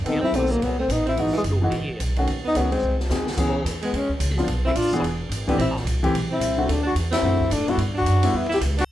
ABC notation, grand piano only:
X:1
M:4/4
L:1/8
Q:"Swing" 1/4=218
K:C#m
V:1 name="Grand piano"
[D,B,=CA] z [D,B,CA] z4 z | [E,G,DF] z2 [E,G,DF] z3 [D,A,CF] | z2 [D,A,CF] z3 [D,G,^B,G] z | [E,B,CG] z6 [=F,B,=D=F] |
z3 [E,B,=DG] z3 [E,A,=C=G] | z3 [E,A,=C=G] z3 [=D,A,CF] | z4 [=D,A,=CF] z2 [D,=G,B,E] | z3 [=D,=G,B,E] z4 |]